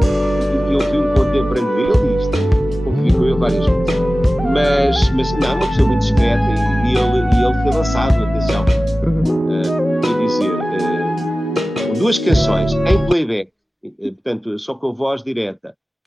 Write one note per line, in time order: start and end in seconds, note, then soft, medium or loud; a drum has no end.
0.00 0.80 G1 loud
0.00 3.04 G3 medium
0.00 3.07 G3 medium
0.00 3.05 D4 medium
0.00 3.07 D4 medium
0.00 3.06 F#4 medium
0.00 3.07 F#4 medium
0.00 5.75 A4 medium
0.00 3.07 B4 loud
0.00 0.79 D5 loud
0.00 kick loud
0.00 crash medium
0.04 3.07 A4 medium
0.04 3.08 B4 medium
0.41 closed hi-hat medium
0.78 1.15 F#1 medium
0.78 1.53 D5 loud
0.78 cross-stick loud
0.78 closed hi-hat medium
1.16 1.54 G1 loud
1.16 kick medium
1.16 closed hi-hat medium
1.56 2.29 B4 loud
1.56 closed hi-hat medium
1.94 2.34 G1 loud
1.94 kick medium
1.94 closed hi-hat medium
2.32 2.51 G2 medium
2.32 2.87 A4 medium
2.32 cross-stick loud
2.32 closed hi-hat medium
2.52 2.92 G1 medium
2.52 kick loud
2.71 closed hi-hat medium
2.90 3.09 D3 loud
3.06 3.65 F1 loud
3.06 5.75 E3 medium
3.06 5.73 F3 medium
3.06 5.76 G3 medium
3.06 5.74 C4 medium
3.06 5.76 C4 medium
3.06 5.76 G4 medium
3.06 kick medium
3.06 closed hi-hat medium
3.12 5.76 G4 medium
3.12 5.77 A4 medium
3.48 3.69 D5 medium
3.48 closed hi-hat medium
3.67 4.23 F1 loud
3.67 3.80 C5 medium
3.67 kick medium
3.80 3.88 C5 medium
3.87 4.28 B4 medium
3.87 cross-stick loud
3.87 closed hi-hat medium
4.24 4.84 F1 loud
4.24 4.38 C5 medium
4.24 kick medium
4.24 closed hi-hat medium
4.38 4.46 G5 medium
4.45 4.97 F5 loud
4.64 closed hi-hat medium
4.83 5.01 C2 medium
4.96 5.04 G#5 medium
5.02 5.76 F1 loud
5.02 6.17 A5 loud
5.02 kick medium
5.02 closed hi-hat medium
5.40 cross-stick loud
5.40 closed hi-hat medium
5.61 cross-stick loud
5.75 8.81 A2 medium
5.75 9.22 E3 medium
5.75 8.82 A3 medium
5.75 9.21 B3 medium
5.75 9.21 C#4 medium
5.79 6.16 A1 loud
5.79 8.84 G#3 medium
5.79 8.83 C#4 medium
5.79 kick medium
5.79 closed hi-hat medium
5.83 5.88 A4 medium
5.90 8.88 B4 medium
6.17 7.29 A1 loud
6.17 6.94 E5 medium
6.17 6.96 G#5 loud
6.17 kick loud
6.17 closed hi-hat medium
6.42 7.16 G#5 soft
6.56 closed hi-hat medium
6.66 7.37 B5 medium
6.94 7.71 F#5 loud
6.94 cross-stick loud
6.94 closed hi-hat medium
7.32 8.06 A1 loud
7.32 kick medium
7.32 closed hi-hat medium
7.71 8.50 E5 loud
7.71 closed hi-hat medium
8.10 8.65 A1 loud
8.10 kick loud
8.10 closed hi-hat medium
8.48 9.06 C#5 medium
8.48 cross-stick loud
8.48 closed hi-hat medium
8.67 9.07 A1 loud
8.67 kick medium
8.67 cross-stick loud
8.87 closed hi-hat medium
9.06 9.24 G#1 medium
9.21 12.27 E3 medium
9.21 12.28 B3 medium
9.21 closed hi-hat medium
9.25 12.30 E3 medium
9.25 12.30 B3 medium
9.25 12.29 D#4 medium
9.25 12.30 D#4 medium
9.25 12.30 F#4 medium
9.25 12.30 G#4 loud
9.30 12.31 G#4 medium
9.64 9.78 D#5 medium
9.64 closed hi-hat medium
9.78 9.85 C5 medium
9.84 10.03 C#5 medium
10.02 10.42 B4 medium
10.02 cross-stick loud
10.02 closed hi-hat medium
10.40 10.62 D#5 loud
10.40 closed hi-hat medium
10.60 11.75 G#5 loud
10.79 closed hi-hat medium
11.17 closed hi-hat medium
11.55 12.32 A#4 medium
11.55 cross-stick loud
11.55 closed hi-hat medium
11.76 12.54 C#5 medium
11.76 cross-stick loud
11.95 open hi-hat medium
12.29 12.72 D1 loud
12.29 13.13 D3 medium
12.29 13.13 A3 medium
12.29 13.13 D4 medium
12.29 13.13 E4 medium
12.29 13.13 F#4 loud
12.29 12.69 E5 loud
12.29 kick loud
12.33 13.13 A3 medium
12.33 13.13 F#4 medium
12.33 12.41 B4 medium
12.44 13.13 C#5 medium
12.71 12.89 C#1 loud
12.71 13.07 C#5 medium
12.71 13.13 E5 medium
12.90 13.13 D1 loud
12.90 kick medium
12.96 13.13 G#5 medium